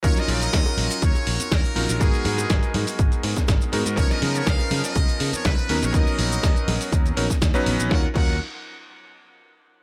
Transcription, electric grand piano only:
X:1
M:4/4
L:1/16
Q:1/4=122
K:Ebm
V:1 name="Electric grand piano"
[G,DEFB]12- [G,DEFB]2 [G,DEFB]2 | [A,CEGB]12- [A,CEGB]2 [A,CEGB]2 | [F,CDEB]12- [F,CDEB]2 [^F,=B,^C^D^A]2 | [^F,=B,^C^D^A]8- [F,B,CDA]2 [F,B,CDA] z2 [F,B,CD=B]3 |
[G,DEFB] z [G,DEFB]2 z12 |]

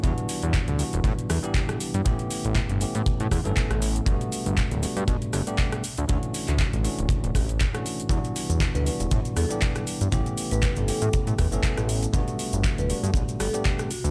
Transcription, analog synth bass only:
X:1
M:4/4
L:1/16
Q:"Swing 16ths" 1/4=119
K:Glyd
V:1 name="Analog synth bass" clef=bass
E,, z2 E,, z D,, z E,,, A,, z E,, z4 G,, | A,,, z2 A,,, z G,,, z A,, z A,, E,, G,,, z A,,,2 z | G,,, z2 G,,, z D,,, z G,, B,,, z G,,, z4 D,, | D,, z2 D,, z A,,, z D,,, z D,,, A,,,2 z4 |
E,, z2 E,, z D,, z E,,, A,, z E,, z4 G,, | A,,, z2 A,,, z G,,, z A,, z A,, E,, G,,, z A,,,2 z | G,,, z2 G,,, z D,,, z G,, B,,, z G,,, z4 D,, |]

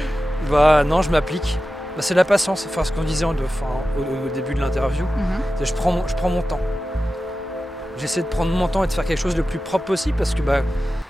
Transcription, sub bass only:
X:1
M:4/4
L:1/16
Q:1/4=87
K:Am
V:1 name="Sub bass" clef=bass
D,,,3 D,,,3 D,,, z A,,, z6 z | D,,,3 D,,,3 D,,, z3 A,,,4 D,,,2- | D,,,3 D,,,3 D,,, z A,,, z6 z | D,,,3 D,,,3 D,,, z3 A,,,4 D,,,2 |]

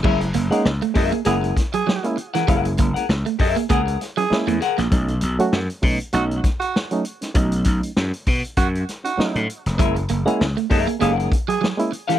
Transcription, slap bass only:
X:1
M:4/4
L:1/16
Q:"Swing 16ths" 1/4=98
K:F#mix
V:1 name="Slap bass" clef=bass
F,,,2 F,,, z C,, z F,, z F,,,2 z6 | F,,,2 F,,, z C,, z F,, z C,,2 z3 E,, z A,,, | B,,,2 B,,, z F,, z B,, z B,,,2 z6 | B,,,2 B,,, z F,, z B,, z F,,2 z3 =A,, z ^E,,, |
F,,,2 F,,, z C,, z F,, z F,,,2 z6 |]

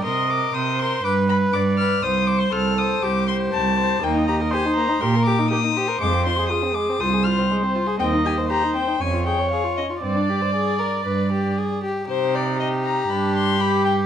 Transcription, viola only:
X:1
M:4/4
L:1/8
Q:1/4=120
K:Cdor
V:1 name="Viola"
e2 c2 =B2 d2 | c2 A2 G4 | [K:Cm] e2 c2 B2 G c- | c2 A2 c4 |
e2 c2 _d4 | d6- d z | E4 D2 G2 |]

